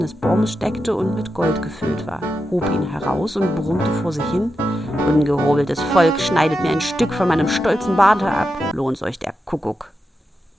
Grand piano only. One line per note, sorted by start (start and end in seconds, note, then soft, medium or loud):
0.22 0.39 A1 medium
0.22 0.39 A2 medium
0.22 0.39 E3 medium
0.22 0.39 A3 medium
0.22 0.39 C#4 medium
0.22 0.39 A4 medium
0.62 0.79 E1 soft
0.62 0.79 E2 soft
0.62 0.78 E3 soft
0.62 0.79 A3 soft
0.62 0.79 C#4 soft
0.62 0.79 A4 soft
1.01 1.18 A1 soft
1.01 1.19 A2 soft
1.01 1.18 E3 soft
1.01 1.19 A3 soft
1.01 1.19 C#4 soft
1.01 1.19 A4 soft
1.41 1.58 D2 medium
1.41 1.58 D3 medium
1.41 1.58 F#3 medium
1.41 1.58 A3 medium
1.41 1.58 D4 medium
1.41 1.58 A4 medium
1.81 1.98 A1 soft
1.81 1.98 A2 soft
1.81 1.98 F#3 soft
1.81 1.98 A3 soft
1.81 1.98 D4 soft
1.81 1.99 A4 soft
2.21 2.38 D2 medium
2.21 2.38 D3 soft
2.21 2.38 F#3 soft
2.21 2.38 A3 soft
2.21 2.38 D4 soft
2.21 2.39 A4 soft
2.61 2.78 G1 medium
2.61 2.78 G2 medium
2.61 2.78 G3 medium
2.61 2.78 B3 medium
2.61 2.78 D4 medium
2.61 2.78 A4 medium
3.00 3.17 D2 medium
3.00 3.17 D3 soft
3.00 3.17 G3 soft
3.00 3.17 B3 soft
3.00 3.17 D4 soft
3.00 3.17 A4 soft
3.40 3.57 G1 soft
3.40 3.57 G2 medium
3.40 3.57 G3 soft
3.40 3.57 B3 soft
3.40 3.57 D4 soft
3.40 3.57 A4 soft
3.65 3.70 F#1 soft
3.70 3.75 G1 medium
3.75 3.80 G#1 medium
3.79 3.96 A1 medium
3.79 3.96 A2 medium
3.79 3.96 E3 medium
3.79 3.96 A3 medium
3.79 3.96 C#4 medium
3.79 3.96 A4 medium
4.19 4.35 E1 medium
4.19 4.36 E2 medium
4.19 4.35 E3 soft
4.19 4.35 A3 soft
4.19 4.36 C#4 soft
4.19 4.36 A4 soft
4.58 4.75 A1 medium
4.58 4.75 A2 medium
4.58 4.75 E3 soft
4.58 4.75 A3 soft
4.58 4.75 C#4 soft
4.58 4.75 A4 medium
4.83 4.88 B1 soft
4.88 4.93 C2 medium
4.93 4.98 C#2 medium
4.98 5.15 D2 medium
4.98 5.15 D3 medium
4.98 5.14 F#3 medium
4.98 5.15 B3 medium
4.98 5.15 D4 medium
4.98 5.15 A4 medium
5.37 5.54 A1 soft
5.37 5.54 A2 medium
5.37 5.54 F#3 soft
5.37 5.54 B3 soft
5.37 5.54 D4 soft
5.37 5.54 A4 medium
5.77 5.94 D2 medium
5.77 5.94 D3 medium
5.77 5.94 F#3 soft
5.77 5.94 B3 soft
5.77 5.94 D4 soft
5.77 5.94 A4 soft
6.18 6.35 B1 medium
6.18 6.35 B2 medium
6.18 6.35 D3 soft
6.18 6.35 F#3 soft
6.18 6.35 B3 soft
6.18 6.35 F#4 soft
6.59 6.76 F#1 soft
6.59 6.76 F#2 soft
6.59 6.76 D3 soft
6.59 6.76 F#3 soft
6.59 6.76 B3 soft
6.59 6.76 F#4 soft
6.99 7.16 B1 soft
6.99 7.16 B2 soft
6.99 7.16 D3 soft
6.99 7.16 F#3 soft
6.99 7.16 B3 soft
6.99 7.16 F#4 soft
7.24 7.29 E2 soft
7.29 7.34 F2 soft
7.34 7.39 F#2 medium
7.39 7.56 G1 medium
7.39 7.56 G2 medium
7.39 7.56 D3 soft
7.39 7.56 A3 soft
7.39 7.56 B3 soft
7.39 7.56 G4 medium
7.80 7.97 D2 soft
7.80 7.97 D3 soft
7.80 7.97 A3 soft
7.80 7.97 B3 soft
7.80 7.97 G4 soft
8.21 8.37 G1 soft
8.21 8.37 G2 soft
8.21 8.37 D3 soft
8.21 8.37 A3 soft
8.21 8.37 B3 soft
8.21 8.37 G4 soft
8.60 8.71 G1 medium
8.60 8.71 G2 medium
8.60 8.71 E3 soft
8.60 8.71 G3 medium
8.60 8.71 C4 soft
8.60 8.71 G4 medium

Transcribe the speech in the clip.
des Baumes steckte und mit Gold gefüllt war hob ihn heraus und brummte vor sich hin Ungehobeltes Volk schneidet mir ein Stück von meinem stolzen Barte ab, lohnt's euch der Kuckuck.